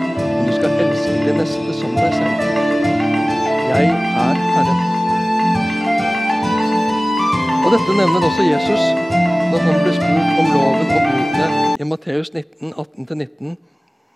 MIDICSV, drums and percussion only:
0, 0, Header, 1, 2, 480
1, 0, Start_track
1, 0, Tempo, 297767
1, 274, Time_signature, 12, 3, 24, 8
1, 18949, End_track
2, 0, Start_track
2, 0, Title_t, "Bodhran"
2, 33, Note_on_c, 9, 64, 59
2, 194, Note_off_c, 9, 64, 0
2, 269, Note_on_c, 9, 64, 93
2, 430, Note_off_c, 9, 64, 0
2, 534, Note_on_c, 9, 64, 28
2, 695, Note_off_c, 9, 64, 0
2, 775, Note_on_c, 9, 64, 49
2, 936, Note_off_c, 9, 64, 0
2, 995, Note_on_c, 9, 64, 74
2, 1156, Note_off_c, 9, 64, 0
2, 1261, Note_on_c, 9, 64, 23
2, 1422, Note_off_c, 9, 64, 0
2, 1475, Note_on_c, 9, 64, 53
2, 1580, Note_off_c, 9, 64, 0
2, 1580, Note_on_c, 9, 64, 47
2, 1710, Note_off_c, 9, 64, 0
2, 1710, Note_on_c, 9, 64, 75
2, 1872, Note_off_c, 9, 64, 0
2, 1968, Note_on_c, 9, 64, 59
2, 2129, Note_off_c, 9, 64, 0
2, 2192, Note_on_c, 9, 64, 56
2, 2353, Note_off_c, 9, 64, 0
2, 2430, Note_on_c, 9, 64, 69
2, 2591, Note_off_c, 9, 64, 0
2, 2677, Note_on_c, 9, 64, 23
2, 2838, Note_off_c, 9, 64, 0
2, 2929, Note_on_c, 9, 64, 57
2, 3091, Note_off_c, 9, 64, 0
2, 3171, Note_on_c, 9, 64, 112
2, 3332, Note_off_c, 9, 64, 0
2, 3419, Note_on_c, 9, 64, 80
2, 3580, Note_off_c, 9, 64, 0
2, 3642, Note_on_c, 9, 64, 68
2, 3804, Note_off_c, 9, 64, 0
2, 3879, Note_on_c, 9, 64, 91
2, 4040, Note_off_c, 9, 64, 0
2, 4129, Note_on_c, 9, 64, 73
2, 4290, Note_off_c, 9, 64, 0
2, 4369, Note_on_c, 9, 64, 60
2, 4479, Note_off_c, 9, 64, 0
2, 4479, Note_on_c, 9, 64, 28
2, 4578, Note_off_c, 9, 64, 0
2, 4578, Note_on_c, 9, 64, 90
2, 4740, Note_off_c, 9, 64, 0
2, 4838, Note_on_c, 9, 64, 83
2, 4999, Note_off_c, 9, 64, 0
2, 5061, Note_on_c, 9, 64, 75
2, 5222, Note_off_c, 9, 64, 0
2, 5297, Note_on_c, 9, 64, 90
2, 5458, Note_off_c, 9, 64, 0
2, 5545, Note_on_c, 9, 64, 30
2, 5706, Note_off_c, 9, 64, 0
2, 5781, Note_on_c, 9, 64, 68
2, 5942, Note_off_c, 9, 64, 0
2, 6032, Note_on_c, 9, 64, 110
2, 6193, Note_off_c, 9, 64, 0
2, 6280, Note_on_c, 9, 64, 82
2, 6441, Note_off_c, 9, 64, 0
2, 6521, Note_on_c, 9, 64, 62
2, 6682, Note_off_c, 9, 64, 0
2, 6744, Note_on_c, 9, 64, 91
2, 6905, Note_off_c, 9, 64, 0
2, 7020, Note_on_c, 9, 64, 74
2, 7181, Note_off_c, 9, 64, 0
2, 7239, Note_on_c, 9, 64, 58
2, 7356, Note_off_c, 9, 64, 0
2, 7356, Note_on_c, 9, 64, 24
2, 7467, Note_off_c, 9, 64, 0
2, 7467, Note_on_c, 9, 64, 90
2, 7629, Note_off_c, 9, 64, 0
2, 7719, Note_on_c, 9, 64, 65
2, 7880, Note_off_c, 9, 64, 0
2, 7970, Note_on_c, 9, 64, 58
2, 8131, Note_off_c, 9, 64, 0
2, 8195, Note_on_c, 9, 64, 80
2, 8357, Note_off_c, 9, 64, 0
2, 8457, Note_on_c, 9, 64, 30
2, 8618, Note_off_c, 9, 64, 0
2, 8696, Note_on_c, 9, 64, 68
2, 8857, Note_off_c, 9, 64, 0
2, 8936, Note_on_c, 9, 64, 102
2, 9097, Note_off_c, 9, 64, 0
2, 9186, Note_on_c, 9, 64, 71
2, 9348, Note_off_c, 9, 64, 0
2, 9423, Note_on_c, 9, 64, 56
2, 9585, Note_off_c, 9, 64, 0
2, 9659, Note_on_c, 9, 64, 76
2, 9820, Note_off_c, 9, 64, 0
2, 9910, Note_on_c, 9, 64, 65
2, 10071, Note_off_c, 9, 64, 0
2, 10151, Note_on_c, 9, 64, 61
2, 10258, Note_off_c, 9, 64, 0
2, 10258, Note_on_c, 9, 64, 26
2, 10353, Note_off_c, 9, 64, 0
2, 10353, Note_on_c, 9, 64, 77
2, 10514, Note_off_c, 9, 64, 0
2, 10607, Note_on_c, 9, 64, 69
2, 10768, Note_off_c, 9, 64, 0
2, 10839, Note_on_c, 9, 64, 60
2, 11000, Note_off_c, 9, 64, 0
2, 11085, Note_on_c, 9, 64, 72
2, 11246, Note_off_c, 9, 64, 0
2, 11343, Note_on_c, 9, 64, 30
2, 11504, Note_off_c, 9, 64, 0
2, 11563, Note_on_c, 9, 64, 61
2, 11725, Note_off_c, 9, 64, 0
2, 11810, Note_on_c, 9, 64, 100
2, 11971, Note_off_c, 9, 64, 0
2, 12070, Note_on_c, 9, 64, 68
2, 12231, Note_off_c, 9, 64, 0
2, 12305, Note_on_c, 9, 64, 55
2, 12466, Note_off_c, 9, 64, 0
2, 12539, Note_on_c, 9, 64, 75
2, 12700, Note_off_c, 9, 64, 0
2, 12771, Note_on_c, 9, 64, 62
2, 12933, Note_off_c, 9, 64, 0
2, 13019, Note_on_c, 9, 64, 58
2, 13148, Note_off_c, 9, 64, 0
2, 13148, Note_on_c, 9, 64, 24
2, 13257, Note_off_c, 9, 64, 0
2, 13257, Note_on_c, 9, 64, 88
2, 13418, Note_off_c, 9, 64, 0
2, 13505, Note_on_c, 9, 64, 58
2, 13666, Note_off_c, 9, 64, 0
2, 13954, Note_on_c, 9, 64, 80
2, 14115, Note_off_c, 9, 64, 0
2, 14229, Note_on_c, 9, 64, 28
2, 14390, Note_off_c, 9, 64, 0
2, 14460, Note_on_c, 9, 64, 59
2, 14621, Note_off_c, 9, 64, 0
2, 14663, Note_on_c, 9, 64, 96
2, 14824, Note_off_c, 9, 64, 0
2, 14921, Note_on_c, 9, 64, 69
2, 15083, Note_off_c, 9, 64, 0
2, 15158, Note_on_c, 9, 64, 61
2, 15320, Note_off_c, 9, 64, 0
2, 15396, Note_on_c, 9, 64, 80
2, 15558, Note_off_c, 9, 64, 0
2, 15662, Note_on_c, 9, 64, 68
2, 15823, Note_off_c, 9, 64, 0
2, 15889, Note_on_c, 9, 64, 52
2, 16019, Note_off_c, 9, 64, 0
2, 16019, Note_on_c, 9, 64, 23
2, 16143, Note_off_c, 9, 64, 0
2, 16143, Note_on_c, 9, 64, 84
2, 16304, Note_off_c, 9, 64, 0
2, 16395, Note_on_c, 9, 64, 59
2, 16556, Note_off_c, 9, 64, 0
2, 16617, Note_on_c, 9, 64, 61
2, 16778, Note_off_c, 9, 64, 0
2, 16831, Note_on_c, 9, 64, 76
2, 16992, Note_off_c, 9, 64, 0
2, 17089, Note_on_c, 9, 64, 28
2, 17251, Note_off_c, 9, 64, 0
2, 17313, Note_on_c, 9, 64, 67
2, 17474, Note_off_c, 9, 64, 0
2, 17563, Note_on_c, 9, 64, 94
2, 17724, Note_off_c, 9, 64, 0
2, 17808, Note_on_c, 9, 64, 67
2, 17969, Note_off_c, 9, 64, 0
2, 18026, Note_on_c, 9, 64, 65
2, 18187, Note_off_c, 9, 64, 0
2, 18266, Note_on_c, 9, 64, 85
2, 18427, Note_off_c, 9, 64, 0
2, 18521, Note_on_c, 9, 64, 58
2, 18683, Note_off_c, 9, 64, 0
2, 18763, Note_on_c, 9, 64, 55
2, 18877, Note_off_c, 9, 64, 0
2, 18877, Note_on_c, 9, 64, 24
2, 18949, Note_off_c, 9, 64, 0
2, 18949, End_track
0, 0, End_of_file